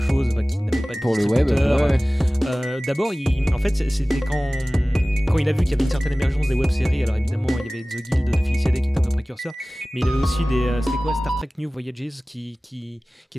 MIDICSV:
0, 0, Header, 1, 5, 480
1, 0, Start_track
1, 0, Key_signature, 5, "minor"
1, 0, Tempo, 422535
1, 1786, Time_signature, 4, 2, 24, 8
1, 12967, End_track
2, 0, Start_track
2, 0, Title_t, "Synth bell"
2, 0, Program_c, 0, 98
2, 105, Note_on_c, 0, 97, 70
2, 782, Note_off_c, 0, 97, 0
2, 824, Note_on_c, 0, 95, 79
2, 1034, Note_off_c, 0, 95, 0
2, 1066, Note_on_c, 0, 94, 78
2, 1274, Note_off_c, 0, 94, 0
2, 1305, Note_on_c, 0, 95, 75
2, 1756, Note_off_c, 0, 95, 0
2, 1787, Note_on_c, 0, 99, 113
2, 1995, Note_off_c, 0, 99, 0
2, 2024, Note_on_c, 0, 97, 84
2, 2939, Note_off_c, 0, 97, 0
2, 2985, Note_on_c, 0, 95, 85
2, 3194, Note_off_c, 0, 95, 0
2, 3225, Note_on_c, 0, 97, 90
2, 3434, Note_off_c, 0, 97, 0
2, 3465, Note_on_c, 0, 99, 78
2, 3674, Note_off_c, 0, 99, 0
2, 3702, Note_on_c, 0, 99, 107
2, 3912, Note_off_c, 0, 99, 0
2, 3943, Note_on_c, 0, 97, 72
2, 4621, Note_off_c, 0, 97, 0
2, 4664, Note_on_c, 0, 95, 86
2, 4873, Note_off_c, 0, 95, 0
2, 4906, Note_on_c, 0, 94, 79
2, 5115, Note_off_c, 0, 94, 0
2, 5146, Note_on_c, 0, 95, 86
2, 5597, Note_off_c, 0, 95, 0
2, 5626, Note_on_c, 0, 99, 110
2, 5834, Note_off_c, 0, 99, 0
2, 5865, Note_on_c, 0, 97, 82
2, 6780, Note_off_c, 0, 97, 0
2, 6822, Note_on_c, 0, 95, 82
2, 7032, Note_off_c, 0, 95, 0
2, 7066, Note_on_c, 0, 97, 87
2, 7275, Note_off_c, 0, 97, 0
2, 7301, Note_on_c, 0, 99, 86
2, 7512, Note_off_c, 0, 99, 0
2, 7543, Note_on_c, 0, 99, 102
2, 7753, Note_off_c, 0, 99, 0
2, 7784, Note_on_c, 0, 97, 74
2, 8462, Note_off_c, 0, 97, 0
2, 8505, Note_on_c, 0, 95, 78
2, 8714, Note_off_c, 0, 95, 0
2, 8745, Note_on_c, 0, 94, 76
2, 8954, Note_off_c, 0, 94, 0
2, 8985, Note_on_c, 0, 95, 76
2, 9436, Note_off_c, 0, 95, 0
2, 9467, Note_on_c, 0, 99, 118
2, 9675, Note_off_c, 0, 99, 0
2, 9704, Note_on_c, 0, 97, 84
2, 10619, Note_off_c, 0, 97, 0
2, 10666, Note_on_c, 0, 95, 84
2, 10874, Note_off_c, 0, 95, 0
2, 10906, Note_on_c, 0, 97, 93
2, 11114, Note_off_c, 0, 97, 0
2, 11145, Note_on_c, 0, 99, 79
2, 11354, Note_off_c, 0, 99, 0
2, 11382, Note_on_c, 0, 87, 98
2, 11592, Note_off_c, 0, 87, 0
2, 11622, Note_on_c, 0, 85, 69
2, 12301, Note_off_c, 0, 85, 0
2, 12344, Note_on_c, 0, 83, 84
2, 12553, Note_off_c, 0, 83, 0
2, 12587, Note_on_c, 0, 82, 78
2, 12795, Note_off_c, 0, 82, 0
2, 12826, Note_on_c, 0, 83, 83
2, 12967, Note_off_c, 0, 83, 0
2, 12967, End_track
3, 0, Start_track
3, 0, Title_t, "808-style bass"
3, 0, Program_c, 1, 38
3, 104, Note_on_c, 1, 37, 108
3, 585, Note_on_c, 1, 44, 97
3, 602, Note_off_c, 1, 37, 0
3, 769, Note_on_c, 1, 37, 100
3, 786, Note_off_c, 1, 44, 0
3, 943, Note_off_c, 1, 37, 0
3, 1544, Note_on_c, 1, 37, 105
3, 1775, Note_off_c, 1, 37, 0
3, 1785, Note_on_c, 1, 37, 113
3, 2137, Note_off_c, 1, 37, 0
3, 2152, Note_on_c, 1, 37, 106
3, 2491, Note_off_c, 1, 37, 0
3, 2504, Note_on_c, 1, 37, 110
3, 2745, Note_off_c, 1, 37, 0
3, 3705, Note_on_c, 1, 32, 113
3, 3935, Note_off_c, 1, 32, 0
3, 3945, Note_on_c, 1, 32, 107
3, 5339, Note_off_c, 1, 32, 0
3, 5385, Note_on_c, 1, 32, 105
3, 5616, Note_off_c, 1, 32, 0
3, 5625, Note_on_c, 1, 32, 118
3, 5978, Note_off_c, 1, 32, 0
3, 5993, Note_on_c, 1, 44, 100
3, 6331, Note_off_c, 1, 44, 0
3, 6344, Note_on_c, 1, 32, 104
3, 7036, Note_off_c, 1, 32, 0
3, 7065, Note_on_c, 1, 32, 107
3, 7526, Note_off_c, 1, 32, 0
3, 7544, Note_on_c, 1, 37, 117
3, 7775, Note_off_c, 1, 37, 0
3, 7784, Note_on_c, 1, 37, 107
3, 8264, Note_on_c, 1, 44, 99
3, 8281, Note_off_c, 1, 37, 0
3, 8448, Note_on_c, 1, 37, 99
3, 8465, Note_off_c, 1, 44, 0
3, 8623, Note_off_c, 1, 37, 0
3, 9225, Note_on_c, 1, 37, 107
3, 9456, Note_off_c, 1, 37, 0
3, 9465, Note_on_c, 1, 37, 115
3, 9818, Note_off_c, 1, 37, 0
3, 9833, Note_on_c, 1, 37, 105
3, 10171, Note_off_c, 1, 37, 0
3, 10185, Note_on_c, 1, 37, 111
3, 10425, Note_off_c, 1, 37, 0
3, 11385, Note_on_c, 1, 32, 111
3, 11616, Note_off_c, 1, 32, 0
3, 11625, Note_on_c, 1, 32, 103
3, 12967, Note_off_c, 1, 32, 0
3, 12967, End_track
4, 0, Start_track
4, 0, Title_t, "Downlifter"
4, 0, Program_c, 2, 103
4, 11385, Note_on_c, 2, 60, 81
4, 12967, Note_off_c, 2, 60, 0
4, 12967, End_track
5, 0, Start_track
5, 0, Title_t, "Drums"
5, 105, Note_on_c, 9, 36, 92
5, 105, Note_on_c, 9, 42, 65
5, 218, Note_off_c, 9, 36, 0
5, 219, Note_off_c, 9, 42, 0
5, 347, Note_on_c, 9, 42, 83
5, 460, Note_off_c, 9, 42, 0
5, 587, Note_on_c, 9, 42, 74
5, 701, Note_off_c, 9, 42, 0
5, 824, Note_on_c, 9, 38, 112
5, 825, Note_on_c, 9, 42, 54
5, 937, Note_off_c, 9, 38, 0
5, 938, Note_off_c, 9, 42, 0
5, 952, Note_on_c, 9, 37, 95
5, 1066, Note_off_c, 9, 37, 0
5, 1066, Note_on_c, 9, 42, 77
5, 1180, Note_off_c, 9, 42, 0
5, 1304, Note_on_c, 9, 42, 69
5, 1384, Note_off_c, 9, 42, 0
5, 1384, Note_on_c, 9, 42, 69
5, 1464, Note_off_c, 9, 42, 0
5, 1464, Note_on_c, 9, 42, 70
5, 1544, Note_off_c, 9, 42, 0
5, 1544, Note_on_c, 9, 36, 99
5, 1544, Note_on_c, 9, 42, 77
5, 1658, Note_off_c, 9, 36, 0
5, 1658, Note_off_c, 9, 42, 0
5, 1784, Note_on_c, 9, 42, 81
5, 1785, Note_on_c, 9, 36, 121
5, 1898, Note_off_c, 9, 36, 0
5, 1898, Note_off_c, 9, 42, 0
5, 2024, Note_on_c, 9, 42, 67
5, 2138, Note_off_c, 9, 42, 0
5, 2151, Note_on_c, 9, 42, 40
5, 2152, Note_on_c, 9, 36, 107
5, 2265, Note_off_c, 9, 42, 0
5, 2266, Note_off_c, 9, 36, 0
5, 2266, Note_on_c, 9, 42, 79
5, 2380, Note_off_c, 9, 42, 0
5, 2504, Note_on_c, 9, 36, 95
5, 2504, Note_on_c, 9, 42, 45
5, 2584, Note_off_c, 9, 42, 0
5, 2584, Note_on_c, 9, 42, 62
5, 2618, Note_off_c, 9, 36, 0
5, 2665, Note_off_c, 9, 42, 0
5, 2665, Note_on_c, 9, 42, 75
5, 2744, Note_on_c, 9, 38, 118
5, 2745, Note_off_c, 9, 42, 0
5, 2745, Note_on_c, 9, 42, 35
5, 2857, Note_off_c, 9, 38, 0
5, 2858, Note_off_c, 9, 42, 0
5, 2871, Note_on_c, 9, 37, 92
5, 2871, Note_on_c, 9, 42, 57
5, 2985, Note_off_c, 9, 37, 0
5, 2985, Note_off_c, 9, 42, 0
5, 2986, Note_on_c, 9, 42, 80
5, 3100, Note_off_c, 9, 42, 0
5, 3224, Note_on_c, 9, 42, 79
5, 3338, Note_off_c, 9, 42, 0
5, 3352, Note_on_c, 9, 42, 49
5, 3464, Note_on_c, 9, 46, 80
5, 3465, Note_off_c, 9, 42, 0
5, 3578, Note_off_c, 9, 46, 0
5, 3704, Note_on_c, 9, 42, 82
5, 3705, Note_on_c, 9, 36, 115
5, 3818, Note_off_c, 9, 36, 0
5, 3818, Note_off_c, 9, 42, 0
5, 3944, Note_on_c, 9, 42, 66
5, 3945, Note_on_c, 9, 36, 90
5, 4058, Note_off_c, 9, 36, 0
5, 4058, Note_off_c, 9, 42, 0
5, 4186, Note_on_c, 9, 42, 80
5, 4300, Note_off_c, 9, 42, 0
5, 4428, Note_on_c, 9, 42, 73
5, 4541, Note_off_c, 9, 42, 0
5, 4664, Note_on_c, 9, 38, 115
5, 4665, Note_on_c, 9, 42, 55
5, 4777, Note_off_c, 9, 38, 0
5, 4778, Note_off_c, 9, 42, 0
5, 4792, Note_on_c, 9, 37, 97
5, 4906, Note_off_c, 9, 37, 0
5, 4907, Note_on_c, 9, 42, 75
5, 5021, Note_off_c, 9, 42, 0
5, 5145, Note_on_c, 9, 42, 67
5, 5226, Note_off_c, 9, 42, 0
5, 5226, Note_on_c, 9, 42, 67
5, 5306, Note_off_c, 9, 42, 0
5, 5306, Note_on_c, 9, 42, 70
5, 5385, Note_on_c, 9, 36, 101
5, 5386, Note_off_c, 9, 42, 0
5, 5386, Note_on_c, 9, 42, 77
5, 5499, Note_off_c, 9, 36, 0
5, 5499, Note_off_c, 9, 42, 0
5, 5625, Note_on_c, 9, 36, 115
5, 5626, Note_on_c, 9, 42, 79
5, 5739, Note_off_c, 9, 36, 0
5, 5739, Note_off_c, 9, 42, 0
5, 5866, Note_on_c, 9, 42, 64
5, 5979, Note_off_c, 9, 42, 0
5, 5993, Note_on_c, 9, 36, 111
5, 6106, Note_off_c, 9, 36, 0
5, 6108, Note_on_c, 9, 42, 81
5, 6221, Note_off_c, 9, 42, 0
5, 6345, Note_on_c, 9, 36, 93
5, 6345, Note_on_c, 9, 42, 45
5, 6426, Note_off_c, 9, 42, 0
5, 6426, Note_on_c, 9, 42, 52
5, 6458, Note_off_c, 9, 36, 0
5, 6506, Note_off_c, 9, 42, 0
5, 6506, Note_on_c, 9, 42, 59
5, 6585, Note_on_c, 9, 38, 117
5, 6586, Note_off_c, 9, 42, 0
5, 6586, Note_on_c, 9, 42, 64
5, 6650, Note_off_c, 9, 42, 0
5, 6650, Note_on_c, 9, 42, 40
5, 6666, Note_off_c, 9, 42, 0
5, 6666, Note_on_c, 9, 42, 69
5, 6698, Note_off_c, 9, 38, 0
5, 6713, Note_off_c, 9, 42, 0
5, 6713, Note_on_c, 9, 37, 97
5, 6713, Note_on_c, 9, 42, 50
5, 6745, Note_off_c, 9, 42, 0
5, 6745, Note_on_c, 9, 42, 74
5, 6769, Note_off_c, 9, 42, 0
5, 6769, Note_on_c, 9, 42, 55
5, 6826, Note_off_c, 9, 37, 0
5, 6828, Note_off_c, 9, 42, 0
5, 6828, Note_on_c, 9, 42, 78
5, 6942, Note_off_c, 9, 42, 0
5, 7065, Note_on_c, 9, 36, 111
5, 7067, Note_on_c, 9, 42, 79
5, 7179, Note_off_c, 9, 36, 0
5, 7180, Note_off_c, 9, 42, 0
5, 7305, Note_on_c, 9, 46, 80
5, 7418, Note_off_c, 9, 46, 0
5, 7544, Note_on_c, 9, 42, 83
5, 7545, Note_on_c, 9, 36, 124
5, 7658, Note_off_c, 9, 36, 0
5, 7658, Note_off_c, 9, 42, 0
5, 7784, Note_on_c, 9, 36, 91
5, 7785, Note_on_c, 9, 42, 66
5, 7898, Note_off_c, 9, 36, 0
5, 7898, Note_off_c, 9, 42, 0
5, 8026, Note_on_c, 9, 42, 80
5, 8140, Note_off_c, 9, 42, 0
5, 8266, Note_on_c, 9, 42, 72
5, 8380, Note_off_c, 9, 42, 0
5, 8503, Note_on_c, 9, 38, 118
5, 8504, Note_on_c, 9, 42, 54
5, 8616, Note_off_c, 9, 38, 0
5, 8617, Note_off_c, 9, 42, 0
5, 8631, Note_on_c, 9, 37, 94
5, 8745, Note_off_c, 9, 37, 0
5, 8747, Note_on_c, 9, 42, 72
5, 8860, Note_off_c, 9, 42, 0
5, 8985, Note_on_c, 9, 42, 68
5, 9065, Note_off_c, 9, 42, 0
5, 9065, Note_on_c, 9, 42, 68
5, 9145, Note_off_c, 9, 42, 0
5, 9145, Note_on_c, 9, 42, 68
5, 9224, Note_off_c, 9, 42, 0
5, 9224, Note_on_c, 9, 42, 80
5, 9225, Note_on_c, 9, 36, 98
5, 9338, Note_off_c, 9, 36, 0
5, 9338, Note_off_c, 9, 42, 0
5, 9465, Note_on_c, 9, 36, 119
5, 9465, Note_on_c, 9, 42, 82
5, 9578, Note_off_c, 9, 42, 0
5, 9579, Note_off_c, 9, 36, 0
5, 9705, Note_on_c, 9, 42, 66
5, 9819, Note_off_c, 9, 42, 0
5, 9833, Note_on_c, 9, 36, 109
5, 9833, Note_on_c, 9, 42, 41
5, 9946, Note_off_c, 9, 36, 0
5, 9946, Note_off_c, 9, 42, 0
5, 9947, Note_on_c, 9, 42, 81
5, 10061, Note_off_c, 9, 42, 0
5, 10185, Note_on_c, 9, 36, 92
5, 10185, Note_on_c, 9, 42, 44
5, 10265, Note_off_c, 9, 42, 0
5, 10265, Note_on_c, 9, 42, 62
5, 10298, Note_off_c, 9, 36, 0
5, 10345, Note_off_c, 9, 42, 0
5, 10345, Note_on_c, 9, 42, 78
5, 10458, Note_off_c, 9, 42, 0
5, 11385, Note_on_c, 9, 36, 114
5, 11499, Note_off_c, 9, 36, 0
5, 11625, Note_on_c, 9, 36, 89
5, 11738, Note_off_c, 9, 36, 0
5, 12344, Note_on_c, 9, 38, 114
5, 12458, Note_off_c, 9, 38, 0
5, 12967, End_track
0, 0, End_of_file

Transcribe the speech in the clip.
chose bah, qui n'avait pas de Pour le web, distributeur. ouais. Euh, D'abord, en fait, c'était quand, quand il a vu qu'il y avait une certaine émergence des web-séries. Alors évidemment, il y avait The Guild de Felicia Day qui est un peu précurseur, mais il avait aussi des, euh, c'était quoi, Star Trek New Voyages qui, qui, qui